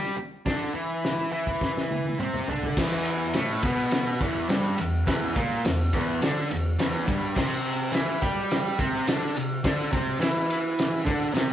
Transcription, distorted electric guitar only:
0.00 0.15 G3 medium
0.00 0.15 G4 loud
0.17 muted distorted electric guitar stroke medium
0.46 0.74 D3 medium
0.46 0.74 D4 loud
0.74 1.31 E3 loud
0.74 1.31 E4 loud
1.32 2.18 E3 medium
1.32 2.18 E4 loud
2.19 2.47 C3 medium
2.19 2.47 C4 medium
2.49 2.76 D3 medium
2.49 2.77 D4 loud
2.77 3.34 E2 medium
2.77 3.34 E3 loud
3.35 3.63 A2 medium
3.35 3.65 A3 loud
3.63 4.20 B2 loud
3.63 4.20 B3 loud
4.21 4.49 E2 loud
4.21 4.49 E3 loud
4.49 4.77 G2 medium
4.49 4.77 G3 loud
4.78 5.01 E2 medium
5.06 5.34 E2 medium
5.06 5.34 E3 loud
5.35 5.63 A#2 loud
5.35 5.63 A#3 loud
5.65 5.87 E2 medium
5.93 6.21 E2 medium
5.93 6.21 E3 loud
6.22 6.49 D3 loud
6.22 6.50 D4 loud
6.51 6.73 E2 medium
6.79 7.06 E2 loud
6.79 7.07 E3 loud
7.07 7.35 G2 medium
7.07 7.35 G3 loud
7.36 7.92 C3 medium
7.36 7.92 C4 loud
7.92 8.20 E3 medium
7.92 8.21 E4 medium
8.21 8.77 G3 loud
8.21 8.78 G4 loud
8.78 9.06 C3 loud
8.78 9.06 C4 loud
9.07 9.35 D3 medium
9.07 9.35 D4 loud
9.36 9.58 C3 medium
9.64 9.91 D3 loud
9.64 9.92 D4 loud
9.92 10.19 C3 loud
9.92 10.20 C4 loud
10.20 11.04 E3 loud
10.20 11.05 E4 loud
11.05 11.33 D3 loud
11.05 11.34 D4 loud
11.34 11.52 C3 medium
11.34 11.52 C4 loud

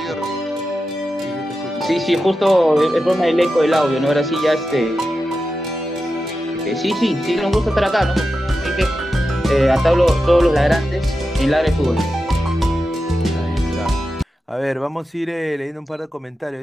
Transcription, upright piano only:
0.00 0.20 B5 loud
0.22 1.46 B5 medium
1.81 2.47 A5 medium
2.45 2.78 B5 medium
2.77 3.39 D6 loud
3.41 3.73 D6 medium
3.72 4.38 E6 loud
4.34 5.00 D6 medium
4.98 5.30 B5 loud
5.31 6.54 B5 medium
6.91 7.56 B5 medium
7.53 7.58 C6 medium
7.70 7.86 D6 loud
7.86 8.02 E6 medium
8.03 8.18 F#6 loud
8.18 8.34 G6 loud
8.34 8.48 E6 medium
8.49 8.65 F#6 medium
8.65 8.70 G6 loud
8.82 8.97 E6 loud
8.99 9.14 F#6 medium
9.15 9.30 G6 medium
9.30 9.35 E6 medium
9.46 9.51 D6 medium
9.61 9.66 E6 medium
9.77 9.93 C6 medium
9.93 10.09 B5 medium
10.08 10.24 C6 medium
10.24 10.40 D6 medium
10.40 11.63 C6 medium
11.97 12.14 A5 loud
12.13 12.28 G5 medium
12.29 12.46 B5 loud
12.46 12.51 C6 loud
12.62 13.84 B5 loud
13.85 14.22 B5 loud

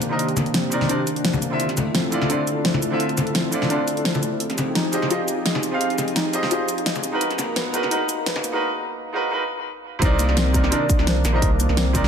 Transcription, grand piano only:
0.09 0.24 C3 medium
0.09 0.24 C4 medium
0.09 0.25 D#4 medium
0.09 0.25 A#4 medium
0.09 0.25 D#5 medium
0.70 0.86 C3 medium
0.70 0.87 C4 medium
0.70 0.87 D#4 medium
0.70 0.88 A#4 medium
0.70 0.88 D5 medium
0.88 0.98 C3 medium
0.88 0.98 C4 medium
0.88 0.99 D#4 medium
0.88 0.99 A#4 medium
0.88 0.99 D5 medium
1.50 1.64 D3 medium
1.50 1.65 C4 medium
1.50 1.65 E4 medium
1.50 1.65 F4 medium
1.50 1.66 E5 medium
2.11 2.27 D3 medium
2.11 2.27 C4 medium
2.11 2.28 E4 medium
2.11 2.28 F4 medium
2.11 2.29 D5 medium
2.28 2.38 D3 medium
2.28 2.39 C4 medium
2.28 2.39 E4 medium
2.28 2.40 F4 medium
2.28 2.40 D5 medium
2.90 3.05 D3 medium
2.90 3.05 C4 medium
2.90 3.06 E4 medium
2.90 3.06 F4 medium
2.90 3.06 E5 medium
3.51 3.67 D3 medium
3.51 3.68 C4 medium
3.51 3.68 E4 medium
3.51 3.69 F4 medium
3.51 3.69 D5 medium
3.68 3.79 D3 medium
3.68 3.79 C4 medium
3.68 3.79 E4 medium
3.68 3.80 F4 medium
3.68 3.80 D5 medium
4.91 5.07 F3 medium
4.91 5.08 C4 medium
4.91 5.09 G4 medium
4.91 5.09 G#4 medium
4.91 5.09 D#5 medium
5.09 5.19 F3 medium
5.09 5.19 C4 medium
5.09 5.20 G4 medium
5.09 5.20 G#4 medium
5.09 5.21 D#5 medium
5.71 5.85 F3 medium
5.71 5.86 C4 medium
5.71 5.86 G4 medium
5.71 5.87 G#4 medium
5.71 5.87 F5 medium
6.32 6.48 F3 medium
6.32 6.49 C4 medium
6.32 6.49 G4 medium
6.32 6.49 G#4 medium
6.32 6.50 D#5 medium
6.49 6.59 F3 medium
6.49 6.60 C4 medium
6.49 6.60 G4 medium
6.49 6.61 G#4 medium
6.49 6.61 D#5 medium
7.12 7.26 G#3 medium
7.12 7.26 D#4 medium
7.12 7.27 F#4 medium
7.12 7.27 A#4 medium
7.12 7.27 B4 medium
7.72 7.88 G#3 medium
7.72 7.89 D#4 medium
7.72 7.89 F#4 medium
7.72 7.90 A#4 medium
7.72 7.90 B4 medium
7.90 8.00 G#3 medium
7.90 8.00 D#4 medium
7.90 8.01 F#4 medium
7.90 8.01 A#4 medium
7.90 8.01 B4 medium
8.52 8.66 G#3 medium
8.52 8.66 D#4 medium
8.52 8.67 F#4 medium
8.52 8.67 A#4 medium
8.52 8.68 B4 medium
9.13 9.29 G#3 medium
9.13 9.29 D#4 medium
9.13 9.30 F#4 medium
9.13 9.30 A#4 medium
9.13 9.30 B4 medium
9.30 9.40 G#3 medium
9.30 9.41 D#4 medium
9.30 9.41 F#4 medium
9.30 9.41 A#4 medium
9.30 9.42 B4 medium
9.99 10.50 C3 loud
9.99 10.50 C4 medium
9.99 10.51 D#4 medium
10.04 10.52 A#4 medium
10.04 10.53 D5 loud
10.53 10.69 C3 medium
10.53 10.70 C4 medium
10.53 10.70 D#4 medium
10.53 10.70 A#4 medium
10.53 10.71 D5 medium
10.71 10.81 C3 medium
10.71 10.81 C4 medium
10.71 10.81 D#4 medium
10.71 10.82 A#4 medium
10.71 10.82 D5 medium
11.32 11.47 C3 medium
11.32 11.47 C4 medium
11.32 11.48 D#4 medium
11.32 11.48 A#4 medium
11.32 11.48 D#5 medium
11.93 12.08 C3 medium
11.93 12.08 C4 medium
11.93 12.08 D#4 medium
11.93 12.08 A#4 medium
11.93 12.08 D5 medium

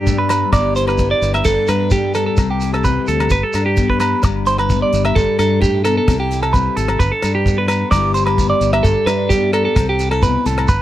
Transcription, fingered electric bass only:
0.00 0.43 G2 medium
0.52 1.12 G1 loud
1.22 1.42 G1 medium
1.46 1.56 G1 medium
1.69 2.28 G2 medium
2.38 2.98 C2 loud
3.08 3.28 D2 medium
3.31 3.41 G1 medium
3.54 4.14 G2 medium
4.24 4.83 G1 medium
4.93 5.13 G1 medium
5.16 5.26 G1 medium
5.39 5.98 G2 medium
6.08 6.68 C2 loud
6.77 6.97 G#1 medium
7.00 7.10 G1 medium
7.23 7.83 G2 medium
7.92 8.52 G1 loud
8.61 8.81 G1 medium
8.85 8.95 G1 loud
9.06 9.66 G2 medium
9.76 10.36 C2 medium
10.46 10.66 C2 loud
10.69 10.79 G1 medium

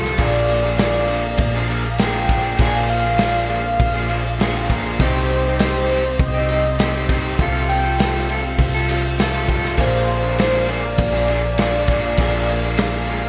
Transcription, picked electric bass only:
0.00 0.15 C2 medium
0.18 1.35 A#1 loud
1.38 2.55 A#1 medium
2.60 3.76 A#1 medium
3.80 4.96 A#1 loud
4.99 6.16 C2 loud
6.20 7.36 C2 medium
7.39 8.55 C2 loud
8.59 9.75 C2 medium
9.78 10.95 A#1 loud
10.98 12.15 A#1 medium
12.18 13.28 A#1 loud

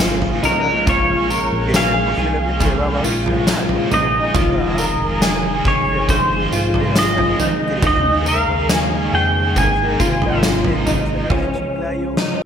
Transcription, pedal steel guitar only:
0.45 0.85 A#4 medium
0.89 1.76 C#5 medium
1.76 3.02 F5 loud
3.94 5.72 D#5 medium
5.68 6.09 C#5 medium
6.10 6.99 C5 medium
6.99 7.80 D#5 medium
7.87 8.28 D#5 loud
8.29 9.14 F5 medium
9.15 9.58 G5 loud
9.58 10.40 G#5 loud

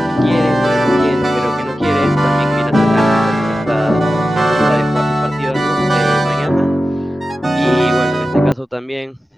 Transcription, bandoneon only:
0.00 0.84 D4 medium
0.00 0.28 G4 medium
0.08 0.18 B4 medium
0.30 0.83 G4 medium
0.30 0.65 C5 loud
0.63 1.22 A4 medium
0.63 1.52 B4 medium
0.63 0.96 D5 loud
0.99 1.09 E5 medium
1.23 1.77 A4 medium
1.23 1.56 D5 medium
1.23 1.59 F#5 medium
1.58 1.63 D5 medium
1.68 1.73 C5 medium
1.81 2.15 F4 medium
1.81 2.15 B4 medium
1.81 2.13 D5 medium
2.16 2.69 D4 medium
2.16 2.69 F4 medium
2.16 2.51 B4 loud
2.51 2.61 A4 medium
2.73 2.95 E4 medium
2.73 3.62 G4 medium
2.73 2.84 B4 loud
2.96 3.62 C#4 medium
2.96 3.62 E4 medium
2.96 3.39 A4 loud
3.43 3.64 B4 medium
3.66 3.99 D4 medium
3.66 3.99 F#4 medium
3.66 3.71 A4 medium
3.77 3.88 A4 medium
4.00 4.90 D4 medium
4.00 4.34 F#4 medium
4.00 4.36 B4 loud
4.36 5.26 F#4 medium
4.36 4.94 A4 medium
4.36 4.68 C5 loud
4.71 4.82 D5 medium
4.95 5.50 A4 medium
4.95 5.28 E5 medium
5.32 5.37 B5 medium
5.43 5.48 A5 medium
5.54 5.88 D5 medium
5.54 6.45 F#5 medium
5.54 5.87 B5 loud
5.90 6.45 B4 medium
5.90 6.45 D5 medium
5.90 6.23 G5 loud
6.25 6.47 E5 medium
7.21 7.31 A#5 medium
7.30 7.35 G#5 medium
7.43 7.77 D#5 medium
7.43 7.75 F#5 medium
7.43 7.79 A5 medium
7.77 8.33 B4 medium
7.77 8.12 D#5 medium
7.77 8.10 F#5 loud
8.13 8.24 D#5 medium

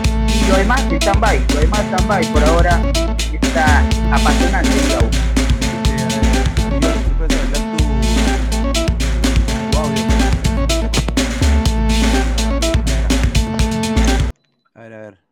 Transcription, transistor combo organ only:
0.05 0.52 A3 loud
0.53 0.61 G4 loud
0.78 0.89 A3 medium
0.90 0.97 C#4 loud
1.02 1.13 E4 loud
1.14 1.18 A3 medium
1.75 1.97 A3 medium
1.98 2.45 A3 loud
2.47 2.55 G4 loud
2.71 2.82 A3 medium
2.83 2.91 C#4 loud
2.95 3.06 E4 loud
3.08 3.12 A3 medium
3.68 3.91 A3 medium
3.92 4.39 A3 loud
4.40 4.48 G4 loud
4.64 4.75 A3 medium
4.77 4.84 C#4 loud
4.89 5.00 E4 loud
5.02 5.06 A3 medium
5.61 5.84 A3 medium
5.86 6.33 A3 loud
6.34 6.42 G4 loud
6.58 6.69 A3 medium
6.71 6.78 C#4 loud
6.83 6.93 E4 loud
6.95 6.99 A3 medium
7.55 7.78 A3 medium
7.79 8.26 A3 loud
8.27 8.35 G4 loud
8.52 8.63 A3 medium
8.64 8.71 C#4 loud
8.76 8.87 E4 loud
8.88 8.92 A3 medium
9.48 9.71 A3 medium
9.73 10.20 A3 loud
10.21 10.28 G4 loud
10.45 10.56 A3 medium
10.57 10.65 C#4 loud
10.69 10.80 E4 loud
10.82 10.86 A3 medium
11.42 11.65 A3 medium
11.66 12.13 A3 loud
12.14 12.22 G4 loud
12.39 12.50 A3 medium
12.51 12.58 C#4 loud
12.62 12.74 E4 loud
12.76 12.80 A3 medium
13.36 13.58 A3 medium
13.59 14.07 A3 loud
14.08 14.16 G4 loud

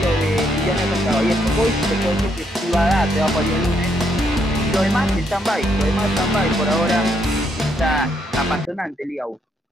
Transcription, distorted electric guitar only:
0.00 0.39 G2 loud
0.00 0.39 G3 loud
0.39 0.75 D2 medium
0.39 0.75 D3 medium
0.75 1.10 G2 medium
0.75 1.11 G3 medium
1.10 1.47 A2 medium
1.10 1.47 A3 loud
1.49 1.83 D2 medium
1.49 1.84 D3 loud
1.83 2.19 G2 medium
1.83 2.20 G3 loud
2.73 3.26 G2 medium
2.73 3.27 G3 loud
3.26 3.62 D2 medium
3.26 3.63 D3 medium
3.63 4.17 F2 medium
3.63 4.17 F3 loud
4.18 4.36 D2 medium
4.18 4.36 D3 loud
4.38 4.73 D2 medium
4.38 4.73 D3 loud
4.74 5.09 G2 medium
4.74 5.09 G3 loud
5.62 6.16 G2 loud
5.62 6.16 G3 loud
6.18 6.52 D2 medium
6.18 6.53 D3 loud
6.52 6.88 G2 loud
6.52 6.89 G3 loud
6.89 7.25 A2 medium
6.89 7.25 A3 loud
7.25 7.42 D2 medium
7.25 7.43 D3 medium
7.44 7.58 D2 medium
7.61 7.76 D2 medium
7.80 7.98 C3 medium
7.80 7.98 C4 loud
7.98 muted distorted electric guitar stroke medium
8.34 8.51 F2 medium
8.34 8.52 F3 loud

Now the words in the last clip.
lo de Tuyana contra Vallejo. Boys se puede decir que sí va a dar, se va a jugar el día lunes. Y lo demás, stand-by, lo demás stand-by por ahora en esta apasionante Liga 1.